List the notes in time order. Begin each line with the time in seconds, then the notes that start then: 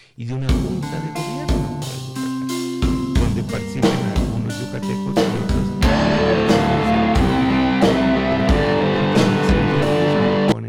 0.49 D2, kick, open hi-hat
0.82 D3, open hi-hat
1.15 F4, open hi-hat
1.48 D3, kick, open hi-hat
1.82 C3, open hi-hat
2.16 C4, open hi-hat
2.49 F4, open hi-hat
2.82 C4, kick, open hi-hat
3.15 G2, kick, open hi-hat
3.49 A#3, open hi-hat
3.82 G4, snare, open hi-hat
4.15 G2, kick, open hi-hat
4.49 D4, open hi-hat
4.82 G3, open hi-hat
5.16 B3, snare, open hi-hat
5.49 G3, kick, open hi-hat
5.82 D1 D2 A2 D3 D5, kick, crash
6.15 D1 D2 A2 D3
6.34 C5
6.48 D1 D2 A2 D3 F5, snare, open hi-hat
6.82 D1 D2 A2 D3
7.14 C2 C3 G3 C4 G5, kick, open hi-hat
7.49 C3 G3 C4
7.82 C2 C3 G3 C4 E5, snare, open hi-hat
8.16 C3 G3 C4
8.48 G1 G2 D3 G3 D5, kick, open hi-hat
8.81 G1 G2 D3 G3 C5
9.14 G1 G2 D3 G3 B4, snare, open hi-hat
9.48 G1 G2 D3 G3, kick
9.81 G1 G2 D3 G3 D5, open hi-hat
10.15 G2 D3 G3
10.48 G1 G2 D3 G5, open hi-hat